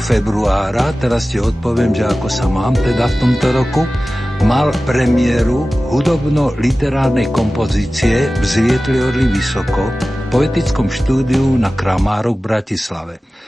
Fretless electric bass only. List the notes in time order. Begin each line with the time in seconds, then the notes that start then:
Already playing: A1
0.78 C2
1.11 B1
1.44 E2
2.10 B1
2.76 C2
3.42 B1
4.07 G1
4.74 C#2
5.06 D2
6.05 A1
6.70 C2
7.37 D#2
8.03 E2
8.69 C2
9.22 muted fretless electric bass stroke
9.35 B1
10.00 G#1
10.34 A1
11.33 F#1
11.98 G1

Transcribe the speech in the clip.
februára, teraz ti odpoviem, že ako sa mám teda v tomto roku, mal premiéru hudobno-literárnej kompozície Vzlietli orly vysoko v poetickom štúdiu na Kramárok v Bratislave.